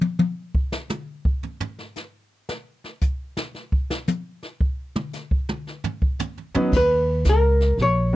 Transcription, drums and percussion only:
0.01 high tom
0.19 high tom
0.55 kick
0.72 snare
0.89 hi-hat pedal, mid tom
1.25 kick
1.43 floor tom
1.60 floor tom
1.79 snare
1.96 snare, hi-hat pedal
2.49 snare
2.84 snare
3.01 kick, hi-hat pedal
3.37 snare
3.55 snare
3.72 kick
3.90 snare
4.07 hi-hat pedal, high tom
4.43 snare
4.61 kick
4.96 mid tom
5.13 snare, hi-hat pedal
5.31 kick
5.49 mid tom
5.67 snare
5.84 floor tom
6.02 kick
6.19 floor tom, hi-hat pedal
6.37 floor tom
6.55 floor tom
6.72 brush sweep, kick, snare, crash
7.24 kick, snare, hi-hat pedal
7.60 snare
7.78 brush sweep, kick, snare

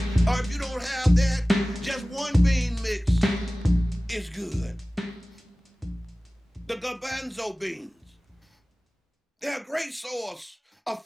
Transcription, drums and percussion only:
0.00 closed hi-hat
0.16 kick, closed hi-hat
0.44 closed hi-hat
0.62 closed hi-hat
0.86 closed hi-hat
1.04 kick, closed hi-hat
1.32 closed hi-hat
1.50 snare, closed hi-hat
1.76 closed hi-hat
1.91 closed hi-hat
2.18 closed hi-hat
2.34 kick, closed hi-hat
2.61 closed hi-hat
2.77 closed hi-hat
3.07 kick, closed hi-hat
3.21 snare, closed hi-hat
3.48 closed hi-hat
3.65 kick, closed hi-hat
3.92 closed hi-hat
4.10 closed hi-hat
4.34 closed hi-hat
4.52 kick, closed hi-hat
4.79 closed hi-hat
4.97 snare, closed hi-hat
5.23 closed hi-hat
5.38 closed hi-hat
5.65 closed hi-hat
5.82 kick, closed hi-hat
6.09 closed hi-hat
6.25 closed hi-hat
6.55 kick, closed hi-hat
6.69 closed hi-hat
6.95 closed hi-hat
7.11 kick, closed hi-hat
7.40 closed hi-hat
7.58 closed hi-hat
7.82 closed hi-hat
8.00 kick, closed hi-hat
8.27 kick, closed hi-hat
8.45 closed hi-hat
8.71 closed hi-hat
8.86 closed hi-hat
9.13 closed hi-hat

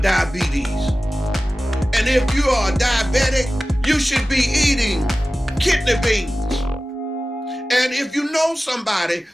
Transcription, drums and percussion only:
0.09 finger snap, closed hi-hat
0.18 kick, open hi-hat
0.41 kick, clap, closed hi-hat
0.56 closed hi-hat
0.65 finger snap, open hi-hat
0.88 kick, closed hi-hat
1.03 closed hi-hat
1.12 open hi-hat
1.26 closed hi-hat
1.35 kick, clap, closed hi-hat
1.50 closed hi-hat
1.59 open hi-hat
1.73 finger snap, closed hi-hat
1.82 kick, closed hi-hat
1.97 finger snap, closed hi-hat
2.06 open hi-hat
2.20 clap
2.29 kick, clap, closed hi-hat
2.43 closed hi-hat
2.52 open hi-hat
2.76 kick, closed hi-hat
2.90 closed hi-hat
2.99 open hi-hat
3.14 closed hi-hat
3.23 kick, clap, closed hi-hat
3.37 closed hi-hat
3.46 open hi-hat
3.61 finger snap, closed hi-hat
3.70 kick, closed hi-hat
3.84 finger snap, closed hi-hat
3.93 kick, open hi-hat
4.16 kick, clap, closed hi-hat
4.31 closed hi-hat
4.40 finger snap, open hi-hat
4.63 kick, closed hi-hat
4.78 closed hi-hat
4.87 open hi-hat
5.01 closed hi-hat
5.10 kick, clap, closed hi-hat
5.25 closed hi-hat
5.34 kick, open hi-hat
5.48 finger snap, closed hi-hat
5.57 kick, closed hi-hat
5.72 finger snap, closed hi-hat
5.80 open hi-hat
5.95 clap, closed hi-hat
6.04 kick, clap, closed hi-hat
6.18 closed hi-hat
6.27 open hi-hat
6.42 closed hi-hat
6.51 snare

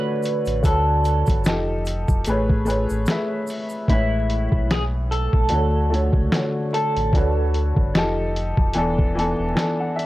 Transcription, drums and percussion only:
0.23 closed hi-hat, shaker
0.46 closed hi-hat, shaker
0.64 kick, closed hi-hat, shaker
1.04 closed hi-hat, shaker
1.26 kick, closed hi-hat, shaker
1.44 snare, closed hi-hat, shaker
1.85 closed hi-hat, shaker
2.08 kick, shaker
2.25 closed hi-hat, shaker
2.49 kick
2.66 shaker
2.70 closed hi-hat
2.89 shaker
3.06 snare, closed hi-hat, shaker
3.47 open hi-hat, shaker
3.69 shaker
3.88 kick, closed hi-hat
4.30 closed hi-hat
4.52 kick
4.71 snare, closed hi-hat
5.12 closed hi-hat
5.33 kick
5.49 closed hi-hat
5.94 closed hi-hat
6.13 kick
6.32 snare, closed hi-hat
6.74 closed hi-hat
6.96 closed hi-hat
7.13 kick, closed hi-hat
7.54 closed hi-hat
7.76 kick
7.95 snare, closed hi-hat
8.36 closed hi-hat
8.57 kick
8.73 closed hi-hat
8.98 kick
9.19 closed hi-hat
9.57 snare, closed hi-hat
9.99 closed hi-hat

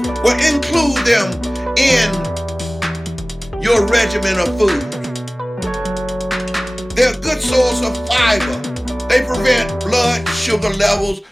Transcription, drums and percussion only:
0.04 closed hi-hat
0.16 closed hi-hat
0.27 closed hi-hat
0.39 closed hi-hat
0.51 closed hi-hat
0.62 closed hi-hat
0.73 closed hi-hat
0.97 clap, closed hi-hat
1.09 closed hi-hat
1.20 closed hi-hat
1.32 closed hi-hat
1.43 closed hi-hat
1.56 closed hi-hat
1.90 closed hi-hat
2.02 closed hi-hat
2.13 closed hi-hat
2.25 closed hi-hat
2.37 closed hi-hat
2.48 closed hi-hat
2.59 open hi-hat
2.83 clap, closed hi-hat
2.95 closed hi-hat
3.06 closed hi-hat
3.18 closed hi-hat
3.30 closed hi-hat
3.42 closed hi-hat
3.76 closed hi-hat
3.88 closed hi-hat
3.99 closed hi-hat
4.11 closed hi-hat
4.23 closed hi-hat
4.35 closed hi-hat
4.46 closed hi-hat
4.69 clap, closed hi-hat
4.81 closed hi-hat
4.92 closed hi-hat
5.04 closed hi-hat
5.16 closed hi-hat
5.28 closed hi-hat
5.62 closed hi-hat
5.74 closed hi-hat
5.85 closed hi-hat
5.97 closed hi-hat
6.09 closed hi-hat
6.21 closed hi-hat
6.32 clap, closed hi-hat, open hi-hat
6.40 closed hi-hat
6.48 closed hi-hat
6.55 clap, closed hi-hat
6.67 closed hi-hat
6.78 closed hi-hat
6.90 closed hi-hat
7.02 closed hi-hat
7.14 closed hi-hat
7.48 closed hi-hat
7.60 closed hi-hat
7.72 closed hi-hat
7.83 closed hi-hat
7.95 closed hi-hat
8.07 closed hi-hat
8.18 closed hi-hat
8.41 clap, closed hi-hat
8.53 closed hi-hat
8.64 closed hi-hat
8.76 closed hi-hat
8.88 closed hi-hat
9.00 closed hi-hat
9.34 closed hi-hat
9.46 closed hi-hat
9.58 closed hi-hat
9.69 closed hi-hat
9.81 closed hi-hat
9.93 closed hi-hat
10.04 open hi-hat
10.27 clap, closed hi-hat
10.39 closed hi-hat
10.50 closed hi-hat
10.62 closed hi-hat
10.74 closed hi-hat
10.86 closed hi-hat

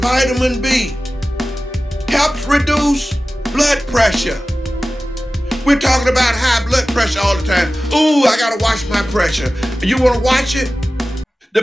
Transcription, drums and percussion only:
0.03 snare, closed hi-hat
0.12 closed hi-hat
0.20 closed hi-hat
0.37 kick, closed hi-hat
0.54 closed hi-hat
0.71 snare, closed hi-hat
0.88 closed hi-hat
1.05 closed hi-hat
1.22 kick, closed hi-hat
1.40 snare, closed hi-hat
1.49 closed hi-hat
1.57 closed hi-hat
1.74 kick, closed hi-hat
1.91 kick, closed hi-hat
2.00 closed hi-hat
2.08 snare, closed hi-hat
2.17 closed hi-hat
2.25 closed hi-hat
2.35 snare, closed hi-hat
2.43 closed hi-hat
2.60 kick, closed hi-hat
2.77 snare, closed hi-hat
2.86 closed hi-hat
2.94 closed hi-hat
3.11 kick, closed hi-hat
3.28 closed hi-hat
3.45 snare, closed hi-hat
3.63 closed hi-hat
3.80 closed hi-hat
3.97 kick, closed hi-hat
4.14 snare, closed hi-hat
4.23 closed hi-hat
4.31 closed hi-hat
4.48 kick, closed hi-hat
4.66 kick, closed hi-hat
4.83 snare, closed hi-hat
5.00 closed hi-hat
5.17 closed hi-hat
5.34 kick, closed hi-hat
5.51 snare, closed hi-hat
5.61 closed hi-hat
5.69 closed hi-hat
5.86 kick, closed hi-hat
6.03 closed hi-hat
6.20 snare, closed hi-hat
6.37 closed hi-hat
6.54 closed hi-hat
6.71 kick, closed hi-hat
6.88 snare, closed hi-hat
6.98 closed hi-hat
7.06 closed hi-hat
7.23 kick, closed hi-hat
7.40 kick, closed hi-hat
7.57 snare, closed hi-hat
7.66 closed hi-hat
7.74 closed hi-hat
7.83 snare
7.91 closed hi-hat
8.08 closed hi-hat
8.25 snare, closed hi-hat
8.35 closed hi-hat
8.43 closed hi-hat
8.60 kick, closed hi-hat, crash
8.69 snare
8.77 closed hi-hat
8.94 snare, closed hi-hat
9.11 closed hi-hat
9.29 closed hi-hat
9.38 snare
9.46 kick, closed hi-hat
9.63 snare, closed hi-hat
9.72 snare, closed hi-hat
9.80 closed hi-hat
9.97 kick, closed hi-hat
10.06 snare
10.14 kick, closed hi-hat
10.31 snare, closed hi-hat
10.48 closed hi-hat
10.66 snare, closed hi-hat
10.83 kick, closed hi-hat
11.00 snare, closed hi-hat
11.09 closed hi-hat
11.17 closed hi-hat

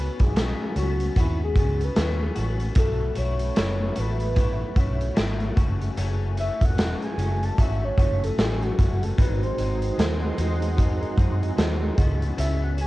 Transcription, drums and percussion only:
0.19 kick, closed hi-hat
0.36 snare, closed hi-hat
0.76 closed hi-hat
1.00 closed hi-hat
1.16 kick, closed hi-hat
1.56 kick, closed hi-hat
1.81 closed hi-hat
1.96 snare, closed hi-hat
2.36 closed hi-hat
2.60 closed hi-hat
2.75 kick, closed hi-hat
3.15 closed hi-hat
3.39 closed hi-hat
3.56 snare, closed hi-hat
3.96 closed hi-hat
4.20 closed hi-hat
4.36 kick, closed hi-hat
4.76 kick, closed hi-hat
5.01 closed hi-hat
5.16 snare, closed hi-hat
5.40 closed hi-hat
5.57 kick, closed hi-hat
5.81 closed hi-hat
5.97 closed hi-hat
6.37 closed hi-hat
6.61 kick, closed hi-hat
6.78 snare, closed hi-hat
7.02 closed hi-hat
7.19 closed hi-hat
7.43 closed hi-hat
7.58 kick, closed hi-hat
7.98 kick, closed hi-hat
8.24 closed hi-hat
8.38 snare, closed hi-hat
8.62 closed hi-hat
8.79 kick, closed hi-hat
9.03 closed hi-hat
9.18 kick, closed hi-hat
9.43 closed hi-hat
9.58 closed hi-hat
9.82 closed hi-hat
9.99 snare, closed hi-hat
10.38 closed hi-hat
10.62 closed hi-hat
10.78 kick, closed hi-hat
11.02 closed hi-hat
11.18 kick, closed hi-hat
11.43 closed hi-hat
11.58 snare, closed hi-hat
11.98 kick, closed hi-hat
12.22 closed hi-hat
12.38 closed hi-hat
12.78 closed hi-hat

